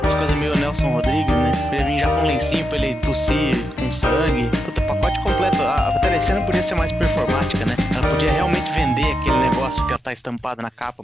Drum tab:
CC |x---------------|----------------|----------------|----------------|
RD |-xx-x-x-x-x-x-xx|x-x-x-x-x-x-x-xx|x-x-x-x-x-x-x-xx|x-x-x-x---------|
HH |----------------|----------------|----------------|----------------|
SD |----o-----o-o---|----o-----o-o---|----o-----o-o---|----o-o-oooooooo|
BD |o-o---o-o-o---o-|o-----o-o-o-----|o-o---o-o-o---o-|o-o---o-o-------|

CC |x---------------|
RD |--x-x-x-x-x-x-xx|
HH |--------------o-|
SD |----o-o-----o---|
BD |o-o---o-o-o---o-|